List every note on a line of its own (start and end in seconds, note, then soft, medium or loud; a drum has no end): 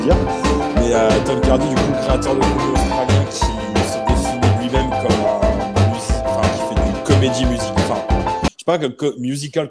0.00 0.10 B3 medium
0.00 0.11 D4 medium
0.00 0.10 G4 medium
0.10 0.22 F1 loud
0.10 0.25 F2 medium
0.10 0.25 C3 loud
0.10 0.27 F3 medium
0.10 0.27 C4 medium
0.10 0.27 D#4 medium
0.10 0.25 A4 loud
0.10 0.20 C5 medium
0.10 0.20 F5 medium
0.10 0.21 A5 medium
0.10 kick loud
0.10 snare soft
0.20 snare soft
0.26 0.42 F2 medium
0.26 0.42 C3 loud
0.26 0.43 C4 soft
0.26 0.43 D#4 medium
0.26 0.43 A4 medium
0.26 0.37 C5 medium
0.26 0.37 F5 medium
0.26 0.43 G5 medium
0.26 0.37 A5 medium
0.26 muted upright bass stroke medium
0.26 snare soft
0.43 0.55 C2 medium
0.43 0.58 F2 medium
0.43 0.58 D3 loud
0.43 0.60 F3 medium
0.43 0.60 C4 medium
0.43 0.60 D#4 medium
0.43 0.59 A4 medium
0.43 0.53 C5 medium
0.43 0.54 F5 medium
0.43 0.54 A5 medium
0.43 0.59 C6 medium
0.43 snare loud
0.43 hi-hat pedal medium
0.59 0.74 F2 medium
0.59 0.75 D3 medium
0.59 0.75 C4 soft
0.59 0.75 D#4 medium
0.59 0.77 A4 medium
0.59 0.70 C5 medium
0.59 0.70 F5 medium
0.59 0.76 G5 medium
0.59 0.71 C6 medium
0.59 muted upright bass stroke medium
0.59 snare soft
0.69 snare soft
0.75 0.88 D2 loud
0.75 0.90 F2 medium
0.75 0.91 C3 medium
0.75 0.92 F3 medium
0.75 0.93 C4 medium
0.75 0.92 D#4 medium
0.75 0.90 A4 medium
0.75 0.86 C5 medium
0.75 0.92 D#5 loud
0.75 0.87 F5 medium
0.75 0.87 A5 medium
0.75 kick loud
0.75 snare soft
0.92 1.04 C2 loud
0.92 1.07 F2 medium
0.92 1.08 C3 loud
0.92 1.08 C4 soft
0.92 1.09 D#4 medium
0.92 1.09 A4 medium
0.92 1.90 A4 medium
0.92 1.03 C5 medium
0.92 1.03 F5 medium
0.92 1.03 A5 loud
0.92 snare soft
1.08 1.21 A1 medium
1.08 1.24 F2 medium
1.08 1.24 C3 loud
1.08 1.26 F3 medium
1.08 1.26 C4 medium
1.08 1.25 D#4 medium
1.08 1.24 A4 medium
1.08 1.19 C5 loud
1.08 1.20 F5 loud
1.08 1.20 A5 loud
1.08 snare loud
1.08 hi-hat pedal loud
1.25 1.41 F2 medium
1.25 1.41 C3 loud
1.25 1.43 C4 medium
1.25 1.43 D#4 medium
1.25 1.42 A4 medium
1.25 1.36 C5 medium
1.25 1.36 F5 medium
1.25 1.36 A5 medium
1.25 muted upright bass stroke medium
1.25 snare soft
1.42 1.54 C2 loud
1.42 1.59 C3 medium
1.42 1.57 C3 loud
1.42 1.59 G3 medium
1.42 1.58 G3 loud
1.42 1.60 A#3 loud
1.42 1.60 E4 medium
1.42 1.58 G4 loud
1.42 1.52 C5 loud
1.42 1.52 E5 medium
1.42 1.53 G5 loud
1.42 kick loud
1.42 snare soft
1.59 1.74 C3 medium
1.59 1.74 G3 medium
1.59 1.75 A#3 medium
1.59 1.76 E4 medium
1.59 1.76 G4 medium
1.59 1.69 C5 medium
1.59 1.69 E5 medium
1.59 1.70 A#5 medium
1.59 muted upright bass stroke medium
1.59 snare soft
1.75 1.87 A1 loud
1.75 1.90 C3 medium
1.75 1.92 C3 loud
1.75 1.93 G3 medium
1.75 1.91 A3 loud
1.75 1.93 A#3 loud
1.75 1.92 E4 loud
1.75 1.91 G4 loud
1.75 1.85 C5 medium
1.75 1.86 E5 medium
1.75 1.86 G5 loud
1.75 snare loud
1.75 hi-hat pedal medium
1.91 2.07 C3 medium
1.91 2.07 A3 medium
1.91 2.09 A#3 soft
1.91 2.10 E4 soft
1.91 2.09 G4 medium
1.91 2.02 C5 medium
1.91 2.02 E5 medium
1.91 2.02 G5 loud
1.91 muted upright bass stroke medium
1.91 snare soft
2.02 snare soft
2.08 2.21 G1 medium
2.08 2.24 G2 medium
2.08 2.24 D3 medium
2.08 2.26 F3 medium
2.08 2.26 B3 medium
2.08 2.25 F4 medium
2.08 2.23 G4 medium
2.08 2.18 B4 medium
2.08 2.19 D5 medium
2.08 2.19 G5 medium
2.08 2.41 E6 loud
2.08 kick loud
2.08 snare soft
2.24 2.37 D2 medium
2.24 2.41 G2 medium
2.24 2.41 D3 loud
2.24 2.41 F3 soft
2.24 2.42 B3 soft
2.24 2.42 F4 medium
2.24 2.42 G4 medium
2.24 2.35 B4 loud
2.24 2.35 D5 medium
2.24 2.35 G5 loud
2.24 snare soft
2.41 2.53 B1 medium
2.41 2.59 G2 medium
2.41 2.57 G2 medium
2.41 2.57 D3 medium
2.41 2.59 D3 medium
2.41 2.59 F3 loud
2.41 2.59 B3 medium
2.41 2.59 F4 medium
2.41 2.57 G4 medium
2.41 2.52 B4 medium
2.41 2.52 D5 medium
2.41 2.52 G5 loud
2.41 2.73 A5 loud
2.41 2.59 D6 medium
2.41 snare loud
2.41 hi-hat pedal medium
2.57 2.74 G2 medium
2.57 2.74 D3 loud
2.57 2.75 B3 soft
2.57 2.76 F4 medium
2.57 2.75 G4 medium
2.57 2.68 B4 medium
2.57 2.69 D5 medium
2.57 2.69 G5 medium
2.57 2.75 C6 loud
2.57 snare medium
2.62 2.75 F3 soft
2.73 2.87 C2 loud
2.73 2.92 C3 medium
2.73 2.92 G3 medium
2.73 2.92 A#3 medium
2.73 2.91 E4 medium
2.73 2.90 G4 medium
2.73 2.84 C5 medium
2.73 2.85 E5 medium
2.73 2.85 G5 medium
2.73 2.93 G5 loud
2.73 kick loud
2.73 snare soft
2.73 crash loud
2.90 3.08 A#3 soft
2.90 3.08 E4 soft
2.90 3.08 G4 medium
2.90 3.01 C5 medium
2.90 3.02 E5 medium
2.90 3.23 A5 loud
2.90 3.02 A#5 medium
2.90 muted upright bass stroke medium
2.90 snare soft
3.07 3.20 G2 medium
3.07 3.25 C3 medium
3.07 3.26 G3 medium
3.07 3.26 A#3 medium
3.07 3.25 E4 medium
3.07 3.23 G4 medium
3.07 3.18 C5 medium
3.07 3.18 E5 medium
3.07 3.18 G5 medium
3.07 snare loud
3.07 hi-hat pedal medium
3.23 3.42 E4 soft
3.23 3.42 G4 soft
3.23 3.34 C5 medium
3.23 3.35 E5 medium
3.23 3.35 G5 medium
3.23 snare soft
3.27 3.41 A#3 soft
3.34 snare soft
3.41 3.53 A2 loud
3.41 3.58 G3 medium
3.41 3.59 A#3 medium
3.41 3.58 E4 medium
3.41 3.56 G4 medium
3.41 3.51 C5 medium
3.41 3.52 E5 medium
3.41 3.52 A5 medium
3.41 3.76 A#5 loud
3.41 kick loud
3.41 snare soft
3.57 3.70 G2 loud
3.57 3.75 A#3 soft
3.57 3.75 E4 soft
3.57 3.75 G4 medium
3.57 3.68 C5 medium
3.57 3.68 E5 medium
3.57 3.68 G5 loud
3.57 snare soft
3.74 3.87 E2 medium
3.74 3.92 C3 medium
3.74 3.92 G3 medium
3.74 3.93 A#3 medium
3.74 3.92 E4 medium
3.74 3.90 G4 medium
3.74 3.85 C5 medium
3.74 3.85 E5 medium
3.74 3.85 G5 medium
3.74 4.10 G5 medium
3.74 snare loud
3.74 hi-hat pedal medium
3.91 4.08 A#3 soft
3.91 4.08 E4 medium
3.91 4.08 G4 medium
3.91 4.01 C5 medium
3.91 4.02 E5 medium
3.91 4.02 G5 medium
3.91 muted upright bass stroke medium
3.91 snare soft
4.07 4.20 C2 loud
4.07 4.25 C3 medium
4.07 4.25 G3 medium
4.07 4.26 A#3 medium
4.07 4.24 E4 medium
4.07 4.22 G4 medium
4.07 4.18 C5 medium
4.07 4.18 E5 medium
4.07 4.19 G5 medium
4.07 4.25 A#5 loud
4.07 kick loud
4.07 snare soft
4.24 4.41 A#3 soft
4.24 4.41 E4 soft
4.24 4.41 G4 medium
4.24 4.35 C5 medium
4.24 4.35 E5 medium
4.24 4.56 G5 loud
4.24 4.35 G5 medium
4.24 muted upright bass stroke medium
4.24 snare soft
4.41 4.53 G2 medium
4.41 4.58 C3 medium
4.41 4.59 G3 medium
4.41 4.59 A#3 medium
4.41 4.58 E4 medium
4.41 4.56 G4 medium
4.41 4.52 C5 medium
4.41 4.52 E5 medium
4.41 4.52 A5 medium
4.41 snare loud
4.41 hi-hat pedal medium
4.57 4.73 A#3 soft
4.57 4.74 E4 medium
4.57 4.75 G4 medium
4.57 4.68 C5 medium
4.57 4.68 E5 medium
4.57 4.69 G5 medium
4.57 muted upright bass stroke medium
4.57 snare soft
4.68 snare soft
4.73 4.87 A2 medium
4.73 4.91 G3 medium
4.73 4.92 A#3 medium
4.73 4.92 E4 medium
4.73 4.90 G4 medium
4.73 4.85 C5 medium
4.73 4.85 E5 medium
4.73 4.85 G5 medium
4.73 4.92 A5 loud
4.73 kick loud
4.73 snare soft
4.91 5.03 G2 medium
4.91 5.07 A#3 soft
4.91 5.08 E4 medium
4.91 5.08 G4 medium
4.91 5.01 C5 loud
4.91 5.02 E5 medium
4.91 5.23 G5 loud
4.91 5.02 G5 loud
4.91 snare soft
5.07 5.20 E2 medium
5.07 5.25 C3 medium
5.07 5.25 G3 medium
5.07 5.25 A#3 medium
5.07 5.24 E4 loud
5.07 5.22 G4 medium
5.07 5.18 C5 medium
5.07 5.19 E5 medium
5.07 5.19 G5 medium
5.07 snare loud
5.07 hi-hat pedal loud
5.23 5.41 A#3 medium
5.23 5.41 E4 medium
5.23 5.41 G4 medium
5.23 5.35 C5 medium
5.23 5.40 E5 medium
5.23 5.35 E5 medium
5.23 5.35 A#5 medium
5.23 muted upright bass stroke medium
5.23 snare soft
5.40 5.53 C2 medium
5.40 5.58 C3 medium
5.40 5.58 G3 medium
5.40 5.59 A#3 medium
5.40 5.58 E4 medium
5.40 5.56 G4 medium
5.40 5.51 C5 medium
5.40 5.52 E5 medium
5.40 5.59 E5 loud
5.40 5.52 A5 medium
5.40 kick loud
5.40 snare soft
5.51 snare soft
5.57 5.73 A#3 soft
5.57 5.74 E4 medium
5.57 5.74 G4 medium
5.57 5.68 C5 medium
5.57 5.69 E5 medium
5.57 5.69 G5 medium
5.57 6.88 G5 medium
5.57 muted upright bass stroke medium
5.57 snare soft
5.74 5.87 G2 medium
5.74 5.91 C3 medium
5.74 5.92 G3 medium
5.74 5.92 A#3 medium
5.74 5.91 E4 medium
5.74 5.89 G4 medium
5.74 5.85 C5 medium
5.74 5.85 E5 medium
5.74 5.85 A5 medium
5.74 snare loud
5.74 hi-hat pedal medium
5.90 6.07 A#3 soft
5.90 6.08 E4 soft
5.90 6.08 G4 medium
5.90 6.02 C5 medium
5.90 6.02 E5 medium
5.90 6.02 A#5 medium
5.90 muted upright bass stroke medium
5.90 snare soft
6.01 snare soft
6.07 6.20 A2 medium
6.07 6.24 G3 medium
6.07 6.25 A#3 medium
6.07 6.25 E4 medium
6.07 6.23 G4 medium
6.07 6.18 C5 medium
6.07 6.19 E5 medium
6.07 6.19 G5 medium
6.07 kick loud
6.07 snare soft
6.24 6.37 G2 loud
6.24 6.41 A#3 medium
6.24 6.42 E4 medium
6.24 6.41 G4 medium
6.24 6.35 C5 loud
6.24 6.35 E5 loud
6.24 6.35 A#5 loud
6.24 snare soft
6.41 6.53 E2 medium
6.41 6.58 C3 medium
6.41 6.59 G3 medium
6.41 6.59 A#3 medium
6.41 6.59 E4 loud
6.41 6.58 G4 loud
6.41 6.52 C5 loud
6.41 6.52 E5 loud
6.41 6.52 G5 loud
6.41 snare loud
6.41 hi-hat pedal medium
6.58 6.76 E4 medium
6.58 6.76 G4 medium
6.58 6.69 C5 loud
6.58 6.69 E5 medium
6.58 6.69 A#5 loud
6.58 muted upright bass stroke medium
6.58 snare soft
6.62 6.75 A#3 medium
6.75 6.87 C2 medium
6.75 6.92 C3 medium
6.75 6.92 G3 medium
6.75 6.93 A#3 loud
6.75 6.93 E4 loud
6.75 6.92 G4 loud
6.75 6.85 C5 loud
6.75 6.86 E5 medium
6.75 6.86 G5 loud
6.75 kick loud
6.75 snare soft
6.85 snare soft
6.92 7.09 A#3 medium
6.92 7.09 E4 medium
6.92 7.09 G4 medium
6.92 7.03 C5 medium
6.92 7.03 E5 medium
6.92 7.03 G5 medium
6.92 muted upright bass stroke medium
6.92 snare soft
7.09 7.20 G2 medium
7.09 7.26 C3 medium
7.09 7.26 G3 medium
7.09 7.26 A#3 medium
7.09 7.25 E4 medium
7.09 7.24 G4 loud
7.09 7.19 C5 medium
7.09 7.19 E5 medium
7.09 7.20 G5 medium
7.09 snare loud
7.09 hi-hat pedal medium
7.25 7.42 A#3 soft
7.25 7.42 E4 medium
7.25 7.42 G4 medium
7.25 7.36 C5 medium
7.25 7.36 E5 medium
7.25 7.36 A5 medium
7.25 snare soft
7.35 snare soft
7.41 7.54 A2 medium
7.41 7.59 G3 medium
7.41 7.59 A#3 medium
7.41 7.59 E4 medium
7.41 7.58 G4 medium
7.41 7.52 C5 medium
7.41 7.53 E5 medium
7.41 7.53 G5 loud
7.41 kick loud
7.41 snare soft
7.58 7.70 G2 medium
7.58 7.75 A#3 medium
7.58 7.75 E4 medium
7.58 7.76 G4 medium
7.58 7.69 C5 loud
7.58 7.69 E5 medium
7.58 7.69 G5 loud
7.58 snare soft
7.75 7.87 E2 medium
7.75 7.92 C3 medium
7.75 7.92 G3 medium
7.75 7.93 A#3 medium
7.75 7.92 E4 medium
7.75 7.90 G4 medium
7.75 7.86 C5 medium
7.75 7.86 E5 medium
7.75 7.86 G5 loud
7.75 8.10 A5 medium
7.75 snare loud
7.75 hi-hat pedal medium
7.91 8.08 A#3 soft
7.91 8.09 E4 soft
7.91 8.08 G4 medium
7.91 8.02 C5 medium
7.91 8.02 E5 medium
7.91 8.02 G5 medium
7.91 muted upright bass stroke medium
7.91 snare soft
8.08 8.21 F1 loud
8.08 8.25 F3 medium
8.08 8.25 C4 medium
8.08 8.25 D#4 medium
8.08 8.23 A4 loud
8.08 8.19 C5 medium
8.08 8.19 F5 medium
8.08 8.24 G5 medium
8.08 8.19 A5 medium
8.08 kick loud
8.08 snare soft
8.19 snare soft
8.25 8.41 C4 soft
8.25 8.42 D#4 soft
8.25 8.42 A4 medium
8.25 8.36 C5 medium
8.25 8.36 F5 medium
8.25 8.36 G5 medium
8.25 8.48 A5 loud
8.25 muted upright bass stroke medium
8.25 snare soft
8.42 8.48 C2 loud
8.42 8.48 F3 medium
8.42 8.48 C4 medium
8.42 8.48 D#4 medium
8.42 8.48 A4 medium
8.42 8.48 C5 medium
8.42 8.48 F5 medium
8.42 8.48 G5 medium
8.42 snare loud
8.42 hi-hat pedal medium